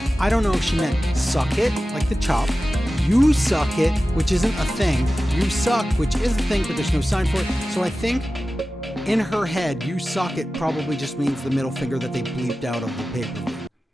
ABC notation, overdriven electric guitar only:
X:1
M:4/4
L:1/16
Q:"Swing 16ths" 1/4=123
K:Bbm
V:1 name="Overdriven electric guitar" clef=bass
z4 F, E B, E, F, z2 E, A,4 | z4 F, E B, E, F, z2 E, A,4 | z4 F, E B, E, F, z2 E, A,4 | z4 F, E B, E, F, z2 E, A,4 |
z16 | z16 | z16 |]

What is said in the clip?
I don't know if she meant suck it, like the chop, you suck it, which isn't a thing, you suck, which is a thing, but there's no sign for it. So I think in her head, you suck it probably just means the middle finger that they bleeped out of the pay per view.